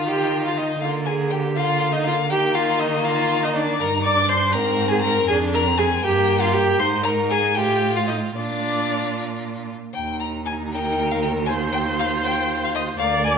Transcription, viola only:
0.08 G4
0.47 F4
0.59 D#4
0.83 F4
1.09 G#4
1.32 G4
1.56 F4
1.93 D#4
2.06 F4
2.30 G4
2.55 F4
2.81 D#4
3.05 F4
3.43 D#4
3.55 D4
3.80 A#4
4.04 D5
4.29 C5
4.53 A#4
4.91 G#4
5.03 A#4
5.29 G#4
5.53 A#4
5.78 G#4
6.04 G4
6.41 F4
6.54 G4
6.80 C5
7.05 A#4
7.31 G#4
7.57 G4
7.96 F4
8.08 D#4
8.35 D4
10.74 A#4
11.48 C5
12.99 D5

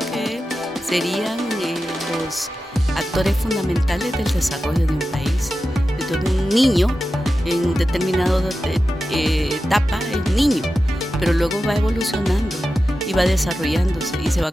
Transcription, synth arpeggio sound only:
0.01 A4
0.14 D3
0.26 D4
0.51 A4
0.89 D4
1.01 A4
1.13 D3
1.38 D4
1.51 A4
1.63 D3
1.88 D4
2.13 D4
2.89 D4
3.01 A4
3.13 D3
3.26 D4
3.51 A4
3.76 C#4
3.88 A4
4.01 A4
4.13 F#4
4.26 D4
4.63 D5
4.88 D4
5.01 A4
5.13 D3
5.26 D4
5.51 A4
5.76 C#4
5.88 A4
6.01 A4
6.14 F#4
6.26 D4
6.64 D5
6.89 D4
7.01 A4
7.13 D3
7.26 D4
7.51 A4
7.76 C#4
7.89 A4
8.01 A4
8.14 F#4
8.26 D4
8.64 D5
8.89 D4
9.01 A4
9.14 D3
9.26 D4
9.51 A4
9.76 C#4
9.89 A4
10.01 A4
10.13 F#4
10.26 D4
10.64 D5
10.88 D4
11.01 A4
11.13 D3
11.26 D4
11.51 A4
11.64 A4
11.76 C#4
12.01 A4
12.13 F#4
12.26 D4
12.63 D5
12.89 D4
13.01 A4
13.14 D3
13.26 D4
13.51 A4
13.64 A4
13.76 C#4
14.01 A4
14.13 F#4
14.26 D4

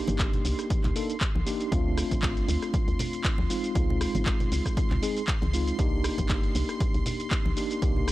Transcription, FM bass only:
0.08 G1
0.45 C2
0.84 C2
1.35 C2
1.72 D2
2.11 A1
2.48 D2
2.88 D2
3.39 D2
3.75 C#2
4.15 G#1
4.52 C#2
4.91 C#2
5.42 C#2
5.79 C2
6.18 G1
6.55 C2
6.94 C2
7.45 C2
7.82 C2

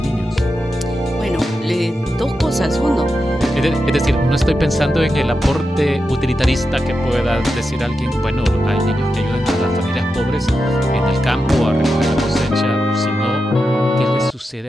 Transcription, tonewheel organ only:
0.38 A#3 C4 D4
2.03 G4
2.39 F3 A#3 D4 A4
2.71 A#4
3.06 C5
3.38 E3 A#3 D4 D5
3.73 E5
4.06 D5
4.24 C5
4.40 G3 A3 D4 D5
4.67 B4
4.74 C5
5.09 A4
5.25 C5
5.43 A4
5.75 G4
6.43 F3 C4 E5
8.06 C5
8.12 A4
8.47 A3 B3 F4
8.79 B4
8.97 G4
9.17 B4
9.49 A3 B3 F4 A4
9.84 D5
10.18 B4
10.51 A#3 D4 E4 C5
10.67 A#4
10.84 G4
11.02 A#4
11.18 E4
11.29 A4
11.34 G4
11.50 G3 C#4 D#4 F4
11.87 G4
12.03 A#4
12.52 G#3 C4 D#4 G4 C5
13.51 A3 B3 D#4 F#4 A#4
13.58 B4

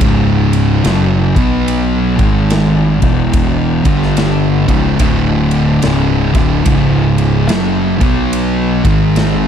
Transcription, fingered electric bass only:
0.01 C#1
0.85 F#1
1.37 B1
2.19 G#1
3.03 E1
3.86 G1
4.69 C#1
5.00 D1
5.85 C#1
6.35 D1
6.66 C#1
7.51 F#1
8.02 B1
8.85 G#1

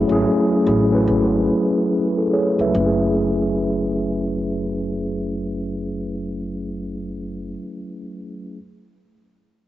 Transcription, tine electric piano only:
Already playing: F#3 A3 C#4 E4 G#4
0.08 F#3 A3 C#4 E4
0.12 G#4
0.62 F#3 A3 C#4 E4
0.67 G#4
0.89 F#3 A3 C#4
0.93 E4 B4
2.17 E4 A4
2.33 G#4 C#5
2.61 B4 E5
2.65 F#3
2.71 A3
2.76 C#4
2.81 E4
2.86 G#4

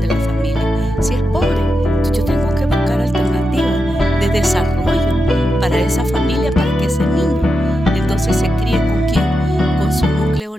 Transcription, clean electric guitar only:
0.10 C#5
0.56 A4
1.42 B4
2.72 G4
3.15 F#4
3.58 E4
4.01 E4
4.44 F#4
4.87 E4
5.30 B4
5.73 A4
6.15 A4
6.58 B4
7.87 G4
8.29 F#4
8.73 E4
9.16 F#4
9.59 F#4
10.03 A4

